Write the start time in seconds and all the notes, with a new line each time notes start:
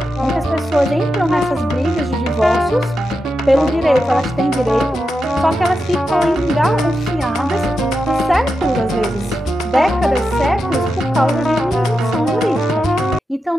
Already playing: A#1
0.01 D3 D4 D5, high bongo, high conga, high timbale, long guiro
0.16 C4, high conga
0.29 F3 F4 F5, high bongo, high conga, high timbale, short guiro
0.43 F2 A3 D4 D5 D6, high bongo, high conga, short guiro
0.58 high bongo, high conga, high timbale, long guiro
0.72 F3 F4 F5, high bongo, high conga, high timbale
0.86 A#1, high bongo, low bongo, high conga, high timbale, short guiro
0.99 D3 D4 D5, high bongo, short guiro
1.14 high bongo, high conga, high timbale, long guiro
1.28 F3 F4 F5, high conga
1.42 high bongo, high conga, high timbale, short guiro
1.55 F2 D4 D5 D6, high bongo, high conga, short guiro
1.70 high bongo, high conga, low conga, high timbale, long guiro
1.84 F3 F4 F5, high bongo, high conga, high timbale
1.98 D#2, high bongo, low bongo, high conga, high timbale, short guiro
2.12 A#3 A#4 A#5, high bongo, high conga, short guiro
2.26 D3 D4 D5, high bongo, high timbale, long guiro
2.41 F4, high conga
2.54 G3 G4 G5, high bongo, high conga, high timbale, short guiro
2.68 A#1 D4 D5 D6, high bongo, high conga, short guiro
2.83 high bongo, high conga, high timbale, long guiro
2.97 G3 G4 G5, high bongo, high conga, high timbale
3.10 C#2, high bongo, low bongo, high conga, high timbale, low timbale, short guiro
3.25 C#3 C#4 C#5, high bongo, short guiro
3.39 high bongo, high conga, high timbale, long guiro
3.53 D#3 E3 E4 E5, high conga
3.67 G#3, high bongo, high conga, high timbale, short guiro
3.81 F#2 B3 C#4 C#5 C#6, high bongo, high conga, short guiro
3.96 A#3, high bongo, high conga, low conga, high timbale, long guiro
4.10 E3 C#4 E4 E5, high bongo, high conga, high timbale
4.23 B1, high bongo, low bongo, high conga, high timbale, short guiro
4.38 F#3 F#4 F#5, high bongo, high conga, short guiro
4.52 B2 B3 B4, high bongo, high timbale, long guiro, maracas
4.66 C#4, high conga, maracas
4.80 D#3 D#4 D#5, high bongo, high conga, high timbale, short guiro, maracas
4.94 D#2 A#3 B3 B4 B5, high bongo, high conga, short guiro, maracas
5.08 B3, high bongo, high conga, high timbale, long guiro, maracas
5.22 D#3 C#4 D#4 D#5, high bongo, high conga, high timbale, maracas
5.36 F2, high bongo, low bongo, high conga, high timbale, short guiro, maracas
5.51 A2 A3 A4, high bongo, high conga, short guiro, maracas
5.65 high bongo, high conga, high timbale, long guiro, maracas
5.79 C#3 C#4 C#5, high conga, maracas
5.93 C#4, high bongo, high conga, high timbale, short guiro, maracas
6.07 C#2 A3 D#4 A4 A5, high bongo, high conga, short guiro, maracas
6.21 high bongo, high conga, low conga, high timbale, long guiro, maracas
6.35 B1 C#3 A#3 C#4 C#5, high bongo, high conga, high timbale, maracas
6.49 A#1 C#4, high bongo, low bongo, high conga, high timbale, low timbale, short guiro, maracas
6.63 A3 D4 A4 A5, high bongo, high conga, short guiro, maracas
6.78 D3 D4 D5, high bongo, high conga, high timbale, long guiro, maracas
6.93 high conga, maracas
7.06 F3 F4 F5, high bongo, high conga, high timbale, short guiro, maracas
7.20 F2 D4 D5 D6, high bongo, high conga, short guiro, maracas
7.35 C#4, high bongo, high conga, high timbale, long guiro, maracas
7.49 F3 D4 F4 F5, high bongo, high conga, high timbale, maracas
7.63 A1, high bongo, low bongo, high conga, high timbale, low timbale, short guiro, maracas
7.77 C3 A#3 C4 C5, high bongo, high conga, short guiro, maracas
7.92 C4, high bongo, high conga, high timbale, long guiro, maracas
8.06 D#3 C4 D#4 D#5, high conga, maracas
8.19 high bongo, high conga, high timbale, short guiro, maracas
8.33 D2 C4 C5 C6, high bongo, high conga, short guiro, maracas
8.47 high bongo, high conga, high timbale, long guiro, maracas
8.61 A1 F#3 F#4 F#5, high bongo, high timbale, maracas
8.75 G1, high bongo, low bongo, low conga, low timbale, short guiro, maracas
8.89 F3 F4 F5, high bongo, low conga, low timbale, short guiro, maracas
9.03 A#2 A#3 A#4, high bongo, high timbale, long guiro, maracas
9.18 high conga, maracas
9.32 D3 D4 D5, high bongo, high conga, high timbale, short guiro, maracas
9.45 D2 F3 F4 F5, high bongo, high conga, short guiro, maracas
9.60 high bongo, high conga, high timbale, long guiro, maracas
9.74 A#3 D#4 A#4 A#5, high conga, high timbale, maracas
9.88 C2 F4, high bongo, low bongo, high conga, high timbale, low timbale, short guiro, maracas
10.02 G3 G4 G5, high bongo, high conga, short guiro, maracas
10.15 A4, high bongo, high timbale, long guiro, maracas
10.30 A#2 A#3 A#4, high conga, maracas
10.44 G4, high bongo, high conga, high timbale, short guiro, maracas
10.58 F2 C3 C4 F#4 C5, high bongo, high conga, short guiro, maracas
10.72 A2 A3 F4 A4, high bongo, high conga, low conga, high timbale, long guiro, maracas
10.86 C3 A3 C4 C5, high bongo, high conga, low conga, high timbale, maracas
11.00 A#1 C4, high bongo, low bongo, high conga, high timbale, short guiro, maracas
11.15 A#2 A#3 D#4 A#4, high bongo, high conga, short guiro, maracas
11.28 A#2 A#3 D4 A#4, high bongo, high conga, high timbale, long guiro, maracas
11.43 D#4, high conga, maracas
11.57 D3 C4 D4 D5, high bongo, high conga, high timbale, short guiro, maracas
11.71 A#2 F3 B3 F4 F5, high bongo, high conga, short guiro, maracas
11.84 A#3, high bongo, high conga, high timbale, long guiro, maracas
11.99 A3 A#3 A#4 A#5, high bongo, high timbale, maracas
12.12 A2 A#3, high bongo, low bongo, high conga, high timbale, low timbale, short guiro, maracas
12.25 D#3 C4 D#4 D#5, high bongo, high conga, short guiro, maracas
12.33 B3
12.41 C4, high bongo, high conga, high timbale, long guiro, maracas
12.55 A2 A3 D4 A4, high conga, maracas
12.70 D#4, high bongo, low conga, high timbale, short guiro, maracas
12.84 G#2 D#3 D#4 F4 D#5, high bongo, short guiro, maracas
12.98 C3 C4 F#4 C5, high bongo, low conga, high timbale, long guiro, maracas
13.12 G#2 D#3 D#4 D#5, low conga, high timbale, maracas